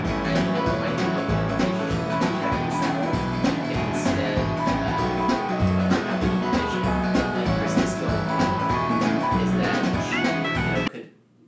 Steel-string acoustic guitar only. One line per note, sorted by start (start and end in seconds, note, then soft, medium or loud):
0.06 0.25 A2 medium
0.06 0.26 E3 loud
0.06 0.25 G3 loud
0.06 0.24 C#4 loud
0.06 0.23 E4 loud
0.24 0.34 G3 medium
0.24 0.34 C#4 medium
0.24 0.35 E4 medium
0.35 0.55 A2 medium
0.35 0.55 E3 medium
0.35 0.55 G3 medium
0.35 0.55 C#4 loud
0.35 0.55 E4 loud
0.56 0.67 G3 medium
0.56 0.67 C#4 medium
0.56 0.67 E4 medium
0.67 0.87 E3 medium
0.67 0.87 G3 medium
0.67 0.86 C#4 medium
0.67 0.84 E4 medium
0.86 0.98 G3 soft
0.86 0.98 C#4 soft
0.86 0.97 E4 medium
0.98 1.18 A2 medium
0.98 1.18 E3 medium
0.98 1.17 G3 medium
0.98 1.15 C#4 medium
0.98 1.15 E4 medium
1.16 1.28 G3 soft
1.16 1.28 C#4 medium
1.16 1.28 E4 medium
1.28 1.48 A2 medium
1.28 1.48 E3 medium
1.28 1.48 G3 medium
1.28 1.47 C#4 medium
1.28 1.46 E4 medium
1.47 1.58 G3 soft
1.47 1.58 C#4 medium
1.47 1.59 E4 medium
1.59 1.79 A2 medium
1.59 1.79 E3 medium
1.59 1.79 G3 medium
1.59 1.78 C#4 medium
1.59 1.77 E4 medium
1.79 1.89 G3 medium
1.79 1.90 C#4 medium
1.79 1.90 E4 medium
1.90 2.10 E3 medium
1.90 2.10 G3 medium
1.90 2.10 C#4 medium
1.90 2.09 E4 medium
2.10 2.20 G3 soft
2.10 2.20 C#4 soft
2.10 2.21 E4 medium
2.21 2.40 A2 medium
2.21 2.40 E3 medium
2.21 2.41 G3 medium
2.21 2.40 C#4 medium
2.21 2.39 E4 loud
2.40 2.52 G3 soft
2.40 2.52 C#4 soft
2.40 2.52 E4 medium
2.52 2.71 E2 medium
2.52 2.71 B2 medium
2.52 2.72 E3 medium
2.52 2.72 G#3 medium
2.52 2.70 D4 loud
2.52 2.70 E4 medium
2.71 2.82 E3 soft
2.71 2.82 G#3 soft
2.71 2.83 D4 medium
2.71 2.82 E4 medium
2.83 3.02 E2 medium
2.83 3.02 B2 medium
2.83 3.03 E3 medium
2.83 3.02 G#3 medium
2.83 3.02 D4 medium
2.83 3.01 E4 medium
3.02 3.13 E3 soft
3.02 3.13 G#3 soft
3.02 3.14 D4 medium
3.02 3.14 E4 medium
3.14 3.32 E3 medium
3.14 3.32 G#3 medium
3.14 3.31 D4 medium
3.14 3.30 E4 medium
3.31 3.43 E3 soft
3.31 3.43 G#3 medium
3.31 3.44 D4 soft
3.31 3.44 E4 medium
3.44 3.64 E2 medium
3.44 3.64 B2 loud
3.44 3.63 E3 loud
3.44 3.62 G#3 loud
3.44 3.62 D4 loud
3.44 3.61 E4 medium
3.63 3.73 E3 soft
3.63 3.73 G#3 medium
3.63 3.73 D4 medium
3.63 3.73 E4 medium
3.74 3.94 E2 loud
3.74 3.94 B2 loud
3.74 3.93 E3 loud
3.74 3.93 G#3 loud
3.74 3.93 D4 loud
3.74 3.91 E4 medium
3.93 4.04 E3 medium
3.93 4.04 G#3 medium
3.93 4.04 D4 medium
3.93 4.05 E4 medium
4.05 4.25 E2 medium
4.05 4.25 B2 medium
4.05 4.25 E3 medium
4.05 4.25 G#3 medium
4.05 4.25 D4 medium
4.05 4.24 E4 loud
4.25 4.34 E3 medium
4.25 4.35 G#3 medium
4.25 4.36 D4 medium
4.25 4.36 E4 medium
4.36 4.56 E3 medium
4.36 4.56 G#3 medium
4.36 4.55 D4 medium
4.36 4.54 E4 medium
4.56 4.65 E3 soft
4.56 4.65 G#3 soft
4.56 4.66 D4 soft
4.56 4.66 E4 medium
4.65 4.86 E2 medium
4.65 4.86 B2 medium
4.65 4.86 E3 medium
4.65 4.86 G#3 medium
4.65 4.85 D4 medium
4.65 4.84 E4 loud
4.85 4.98 E3 soft
4.85 4.98 G#3 soft
4.85 4.98 D4 medium
4.85 4.98 E4 soft
4.98 5.18 B2 medium
4.98 5.18 D#3 medium
4.98 5.18 A3 medium
4.98 5.17 B3 medium
4.98 5.16 F#4 loud
5.17 5.28 A3 soft
5.17 5.28 B3 soft
5.17 5.28 F#4 medium
5.28 5.48 B2 medium
5.28 5.49 D#3 medium
5.28 5.49 A3 medium
5.28 5.49 B3 medium
5.28 5.48 F#4 medium
5.49 5.59 A3 soft
5.49 5.58 B3 soft
5.49 5.59 F#4 medium
5.59 5.79 D#3 medium
5.59 5.79 A3 medium
5.59 5.78 B3 medium
5.59 5.77 F#4 medium
5.78 5.89 A3 soft
5.78 5.89 B3 medium
5.78 5.89 F#4 medium
5.90 6.10 B2 medium
5.90 6.10 D#3 medium
5.90 6.10 A3 loud
5.90 6.09 B3 medium
5.90 6.08 F#4 medium
6.09 6.21 A3 soft
6.09 6.22 B3 medium
6.09 6.22 F#4 medium
6.22 6.42 B2 medium
6.22 6.42 D#3 medium
6.22 6.42 A3 medium
6.22 6.42 B3 loud
6.22 6.41 F#4 loud
6.42 6.53 A3 soft
6.42 6.54 B3 medium
6.42 6.54 F#4 medium
6.54 6.73 B2 medium
6.54 6.73 D#3 medium
6.54 6.73 A3 medium
6.54 6.73 B3 medium
6.54 6.72 F#4 medium
6.74 6.84 A3 soft
6.74 6.84 B3 medium
6.74 6.85 F#4 medium
6.84 7.04 D#3 medium
6.84 7.03 A3 medium
6.84 7.02 B3 medium
6.84 7.02 F#4 medium
7.03 7.13 A3 soft
7.03 7.14 B3 soft
7.03 7.14 F#4 soft
7.14 7.34 B2 medium
7.14 7.34 D#3 medium
7.14 7.34 A3 medium
7.14 7.33 B3 medium
7.14 7.33 F#4 medium
7.34 7.45 A3 soft
7.34 7.46 B3 medium
7.34 7.45 F#4 medium
7.44 7.65 A2 medium
7.44 7.65 E3 medium
7.44 7.65 G3 medium
7.44 7.64 C#4 loud
7.44 7.63 E4 loud
7.65 7.75 G3 soft
7.65 7.75 C#4 soft
7.65 7.75 E4 medium
7.76 7.96 A2 medium
7.76 7.96 E3 medium
7.76 7.96 G3 medium
7.76 7.96 C#4 medium
7.76 7.94 E4 medium
7.95 8.07 G3 medium
7.95 8.08 C#4 medium
7.95 8.07 E4 medium
8.07 8.27 E3 medium
8.07 8.28 G3 medium
8.07 8.27 C#4 medium
8.07 8.26 E4 medium
8.27 8.37 G3 medium
8.27 8.38 C#4 soft
8.27 8.38 E4 medium
8.38 8.58 A2 medium
8.38 8.58 E3 medium
8.38 8.58 G3 medium
8.38 8.58 C#4 medium
8.38 8.56 E4 medium
8.57 8.69 G3 soft
8.57 8.69 C#4 medium
8.57 8.69 E4 medium
8.68 8.89 E2 medium
8.68 8.89 B2 medium
8.68 8.89 E3 medium
8.68 8.89 G#3 loud
8.68 8.88 D4 medium
8.68 8.88 E4 loud
8.89 9.00 E3 soft
8.89 9.00 G#3 soft
8.89 9.01 D4 medium
8.89 9.01 E4 medium
9.00 9.20 E2 medium
9.00 9.20 B2 medium
9.00 9.20 E3 medium
9.00 9.20 G#3 medium
9.00 9.19 D4 medium
9.00 9.18 E4 medium
9.20 9.31 E3 medium
9.20 9.32 G#3 soft
9.20 9.32 D4 medium
9.20 9.31 E4 medium
9.32 9.51 D#3 medium
9.32 9.52 A3 medium
9.32 9.52 B3 medium
9.32 9.51 F#4 medium
9.52 9.63 A3 medium
9.52 9.63 B3 medium
9.52 9.63 F#4 medium
9.63 9.83 B2 loud
9.63 9.83 D#3 medium
9.63 9.83 A3 loud
9.63 9.82 B3 loud
9.63 9.81 F#4 medium
9.82 9.94 A3 soft
9.82 9.94 B3 medium
9.82 9.94 F#4 medium
9.94 10.13 E2 medium
9.94 10.13 B2 medium
9.94 10.14 E3 medium
9.94 10.14 G#3 loud
9.94 10.14 D4 medium
9.94 10.13 E4 loud
10.14 10.24 E3 soft
10.14 10.25 G#3 soft
10.14 10.24 D4 medium
10.14 10.25 E4 medium
10.25 10.45 E2 medium
10.25 10.45 B2 medium
10.25 10.45 E3 medium
10.25 10.43 G#3 medium
10.25 10.43 D4 medium
10.25 10.43 E4 medium
10.44 10.54 E3 soft
10.44 10.55 G#3 medium
10.44 10.56 D4 medium
10.44 10.56 E4 medium
10.55 10.75 E3 medium
10.55 10.75 G#3 medium
10.55 10.75 D4 medium
10.55 10.74 E4 medium
10.75 10.87 E3 soft
10.75 10.87 G#3 soft
10.75 10.87 D4 soft
10.75 10.87 E4 soft